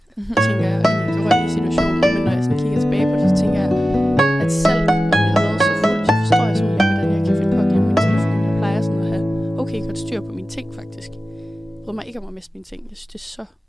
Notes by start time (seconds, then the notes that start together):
0.37 A2 C#5
0.59 E3
0.84 A3 E5
1.08 E4
1.31 E2 F#5
1.56 A3
1.78 E4 E5
2.03 A3 D5
2.26 B2
2.50 D3
2.76 B3
2.99 D4
3.22 F#2
3.47 B3
3.71 F#4
3.94 B3
4.17 C#3 C#5
4.41 E3
4.65 G#3 E5
4.88 C#4 F#5
5.12 G#2 G#5
5.36 G#3 E5
5.60 E4 C#5
5.84 G#3 E5
6.07 A2 A5
6.30 E3 F#5
6.55 A3
6.77 G2 G5
7.03 E3
7.27 G3
7.51 B3
7.74 G2
7.97 A2 E5
8.02 E3
8.08 A3
8.13 C#4
8.18 E4